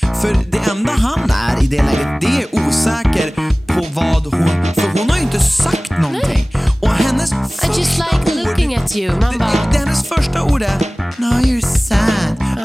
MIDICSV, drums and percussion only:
0, 0, Header, 1, 2, 480
1, 0, Start_track
1, 0, Tempo, 634249
1, 23, Time_signature, 4, 2, 24, 8
1, 9551, End_track
2, 0, Start_track
2, 0, Title_t, "Drums"
2, 22, Note_on_c, 9, 36, 118
2, 22, Note_on_c, 9, 42, 84
2, 97, Note_off_c, 9, 36, 0
2, 98, Note_off_c, 9, 42, 0
2, 260, Note_on_c, 9, 36, 97
2, 263, Note_on_c, 9, 42, 71
2, 336, Note_off_c, 9, 36, 0
2, 338, Note_off_c, 9, 42, 0
2, 399, Note_on_c, 9, 38, 33
2, 475, Note_off_c, 9, 38, 0
2, 502, Note_on_c, 9, 42, 72
2, 505, Note_on_c, 9, 38, 120
2, 578, Note_off_c, 9, 42, 0
2, 581, Note_off_c, 9, 38, 0
2, 736, Note_on_c, 9, 36, 91
2, 739, Note_on_c, 9, 42, 70
2, 812, Note_off_c, 9, 36, 0
2, 815, Note_off_c, 9, 42, 0
2, 880, Note_on_c, 9, 38, 40
2, 956, Note_off_c, 9, 38, 0
2, 975, Note_on_c, 9, 36, 86
2, 981, Note_on_c, 9, 38, 30
2, 982, Note_on_c, 9, 42, 82
2, 1051, Note_off_c, 9, 36, 0
2, 1056, Note_off_c, 9, 38, 0
2, 1058, Note_off_c, 9, 42, 0
2, 1213, Note_on_c, 9, 36, 83
2, 1218, Note_on_c, 9, 42, 77
2, 1288, Note_off_c, 9, 36, 0
2, 1293, Note_off_c, 9, 42, 0
2, 1350, Note_on_c, 9, 36, 88
2, 1426, Note_off_c, 9, 36, 0
2, 1455, Note_on_c, 9, 42, 70
2, 1459, Note_on_c, 9, 38, 120
2, 1531, Note_off_c, 9, 42, 0
2, 1534, Note_off_c, 9, 38, 0
2, 1699, Note_on_c, 9, 42, 76
2, 1775, Note_off_c, 9, 42, 0
2, 1837, Note_on_c, 9, 38, 32
2, 1913, Note_off_c, 9, 38, 0
2, 1937, Note_on_c, 9, 42, 93
2, 2012, Note_off_c, 9, 42, 0
2, 2175, Note_on_c, 9, 42, 71
2, 2250, Note_off_c, 9, 42, 0
2, 2306, Note_on_c, 9, 36, 86
2, 2382, Note_off_c, 9, 36, 0
2, 2413, Note_on_c, 9, 42, 74
2, 2416, Note_on_c, 9, 38, 116
2, 2489, Note_off_c, 9, 42, 0
2, 2492, Note_off_c, 9, 38, 0
2, 2650, Note_on_c, 9, 36, 90
2, 2650, Note_on_c, 9, 42, 66
2, 2725, Note_off_c, 9, 36, 0
2, 2725, Note_off_c, 9, 42, 0
2, 2787, Note_on_c, 9, 38, 38
2, 2863, Note_off_c, 9, 38, 0
2, 2892, Note_on_c, 9, 38, 34
2, 2894, Note_on_c, 9, 42, 90
2, 2968, Note_off_c, 9, 38, 0
2, 2969, Note_off_c, 9, 42, 0
2, 3127, Note_on_c, 9, 36, 90
2, 3127, Note_on_c, 9, 42, 82
2, 3202, Note_off_c, 9, 36, 0
2, 3202, Note_off_c, 9, 42, 0
2, 3372, Note_on_c, 9, 38, 55
2, 3448, Note_off_c, 9, 38, 0
2, 3506, Note_on_c, 9, 38, 60
2, 3581, Note_off_c, 9, 38, 0
2, 3611, Note_on_c, 9, 38, 92
2, 3687, Note_off_c, 9, 38, 0
2, 3746, Note_on_c, 9, 38, 79
2, 3822, Note_off_c, 9, 38, 0
2, 3852, Note_on_c, 9, 49, 100
2, 3853, Note_on_c, 9, 36, 107
2, 3928, Note_off_c, 9, 36, 0
2, 3928, Note_off_c, 9, 49, 0
2, 3981, Note_on_c, 9, 42, 34
2, 4057, Note_off_c, 9, 42, 0
2, 4093, Note_on_c, 9, 36, 90
2, 4094, Note_on_c, 9, 42, 69
2, 4169, Note_off_c, 9, 36, 0
2, 4170, Note_off_c, 9, 42, 0
2, 4230, Note_on_c, 9, 42, 57
2, 4231, Note_on_c, 9, 38, 32
2, 4306, Note_off_c, 9, 38, 0
2, 4306, Note_off_c, 9, 42, 0
2, 4327, Note_on_c, 9, 39, 101
2, 4337, Note_on_c, 9, 38, 108
2, 4402, Note_off_c, 9, 39, 0
2, 4413, Note_off_c, 9, 38, 0
2, 4464, Note_on_c, 9, 42, 31
2, 4539, Note_off_c, 9, 42, 0
2, 4572, Note_on_c, 9, 42, 77
2, 4574, Note_on_c, 9, 39, 85
2, 4648, Note_off_c, 9, 42, 0
2, 4649, Note_off_c, 9, 39, 0
2, 4711, Note_on_c, 9, 42, 53
2, 4712, Note_on_c, 9, 38, 38
2, 4786, Note_off_c, 9, 42, 0
2, 4788, Note_off_c, 9, 38, 0
2, 4809, Note_on_c, 9, 36, 86
2, 4813, Note_on_c, 9, 38, 32
2, 4815, Note_on_c, 9, 42, 83
2, 4885, Note_off_c, 9, 36, 0
2, 4889, Note_off_c, 9, 38, 0
2, 4891, Note_off_c, 9, 42, 0
2, 4944, Note_on_c, 9, 42, 31
2, 5020, Note_off_c, 9, 42, 0
2, 5048, Note_on_c, 9, 36, 94
2, 5050, Note_on_c, 9, 42, 78
2, 5123, Note_off_c, 9, 36, 0
2, 5126, Note_off_c, 9, 42, 0
2, 5179, Note_on_c, 9, 42, 46
2, 5186, Note_on_c, 9, 36, 83
2, 5254, Note_off_c, 9, 42, 0
2, 5261, Note_off_c, 9, 36, 0
2, 5293, Note_on_c, 9, 38, 124
2, 5297, Note_on_c, 9, 39, 101
2, 5369, Note_off_c, 9, 38, 0
2, 5372, Note_off_c, 9, 39, 0
2, 5431, Note_on_c, 9, 42, 39
2, 5507, Note_off_c, 9, 42, 0
2, 5537, Note_on_c, 9, 42, 81
2, 5613, Note_off_c, 9, 42, 0
2, 5672, Note_on_c, 9, 42, 49
2, 5673, Note_on_c, 9, 38, 36
2, 5748, Note_off_c, 9, 42, 0
2, 5749, Note_off_c, 9, 38, 0
2, 5776, Note_on_c, 9, 42, 84
2, 5852, Note_off_c, 9, 42, 0
2, 6017, Note_on_c, 9, 42, 68
2, 6092, Note_off_c, 9, 42, 0
2, 6147, Note_on_c, 9, 36, 88
2, 6151, Note_on_c, 9, 38, 32
2, 6151, Note_on_c, 9, 42, 54
2, 6222, Note_off_c, 9, 36, 0
2, 6227, Note_off_c, 9, 38, 0
2, 6227, Note_off_c, 9, 42, 0
2, 6256, Note_on_c, 9, 39, 90
2, 6258, Note_on_c, 9, 38, 107
2, 6332, Note_off_c, 9, 39, 0
2, 6333, Note_off_c, 9, 38, 0
2, 6386, Note_on_c, 9, 42, 36
2, 6462, Note_off_c, 9, 42, 0
2, 6492, Note_on_c, 9, 36, 93
2, 6496, Note_on_c, 9, 42, 73
2, 6568, Note_off_c, 9, 36, 0
2, 6572, Note_off_c, 9, 42, 0
2, 6631, Note_on_c, 9, 42, 54
2, 6633, Note_on_c, 9, 38, 36
2, 6707, Note_off_c, 9, 42, 0
2, 6708, Note_off_c, 9, 38, 0
2, 6739, Note_on_c, 9, 38, 35
2, 6741, Note_on_c, 9, 42, 83
2, 6815, Note_off_c, 9, 38, 0
2, 6816, Note_off_c, 9, 42, 0
2, 6972, Note_on_c, 9, 36, 89
2, 6977, Note_on_c, 9, 42, 81
2, 7048, Note_off_c, 9, 36, 0
2, 7053, Note_off_c, 9, 42, 0
2, 7106, Note_on_c, 9, 42, 51
2, 7182, Note_off_c, 9, 42, 0
2, 7219, Note_on_c, 9, 38, 124
2, 7220, Note_on_c, 9, 39, 93
2, 7294, Note_off_c, 9, 38, 0
2, 7295, Note_off_c, 9, 39, 0
2, 7351, Note_on_c, 9, 36, 94
2, 7353, Note_on_c, 9, 42, 33
2, 7426, Note_off_c, 9, 36, 0
2, 7429, Note_off_c, 9, 42, 0
2, 7459, Note_on_c, 9, 42, 84
2, 7534, Note_off_c, 9, 42, 0
2, 7593, Note_on_c, 9, 42, 54
2, 7594, Note_on_c, 9, 38, 34
2, 7669, Note_off_c, 9, 42, 0
2, 7670, Note_off_c, 9, 38, 0
2, 7698, Note_on_c, 9, 36, 112
2, 7698, Note_on_c, 9, 42, 95
2, 7774, Note_off_c, 9, 36, 0
2, 7774, Note_off_c, 9, 42, 0
2, 7937, Note_on_c, 9, 36, 97
2, 7940, Note_on_c, 9, 42, 69
2, 8013, Note_off_c, 9, 36, 0
2, 8015, Note_off_c, 9, 42, 0
2, 8077, Note_on_c, 9, 38, 34
2, 8077, Note_on_c, 9, 42, 54
2, 8152, Note_off_c, 9, 42, 0
2, 8153, Note_off_c, 9, 38, 0
2, 8175, Note_on_c, 9, 39, 92
2, 8180, Note_on_c, 9, 38, 122
2, 8251, Note_off_c, 9, 39, 0
2, 8255, Note_off_c, 9, 38, 0
2, 8307, Note_on_c, 9, 42, 35
2, 8382, Note_off_c, 9, 42, 0
2, 8415, Note_on_c, 9, 42, 73
2, 8416, Note_on_c, 9, 39, 80
2, 8491, Note_off_c, 9, 42, 0
2, 8492, Note_off_c, 9, 39, 0
2, 8552, Note_on_c, 9, 42, 51
2, 8553, Note_on_c, 9, 38, 42
2, 8628, Note_off_c, 9, 42, 0
2, 8629, Note_off_c, 9, 38, 0
2, 8655, Note_on_c, 9, 36, 97
2, 8658, Note_on_c, 9, 38, 37
2, 8659, Note_on_c, 9, 42, 82
2, 8730, Note_off_c, 9, 36, 0
2, 8733, Note_off_c, 9, 38, 0
2, 8735, Note_off_c, 9, 42, 0
2, 8789, Note_on_c, 9, 42, 30
2, 8865, Note_off_c, 9, 42, 0
2, 8894, Note_on_c, 9, 36, 82
2, 8896, Note_on_c, 9, 42, 76
2, 8969, Note_off_c, 9, 36, 0
2, 8971, Note_off_c, 9, 42, 0
2, 9025, Note_on_c, 9, 42, 47
2, 9031, Note_on_c, 9, 36, 89
2, 9101, Note_off_c, 9, 42, 0
2, 9107, Note_off_c, 9, 36, 0
2, 9142, Note_on_c, 9, 38, 124
2, 9144, Note_on_c, 9, 39, 97
2, 9218, Note_off_c, 9, 38, 0
2, 9220, Note_off_c, 9, 39, 0
2, 9278, Note_on_c, 9, 42, 38
2, 9354, Note_off_c, 9, 42, 0
2, 9382, Note_on_c, 9, 42, 80
2, 9458, Note_off_c, 9, 42, 0
2, 9518, Note_on_c, 9, 42, 51
2, 9520, Note_on_c, 9, 38, 35
2, 9551, Note_off_c, 9, 38, 0
2, 9551, Note_off_c, 9, 42, 0
2, 9551, End_track
0, 0, End_of_file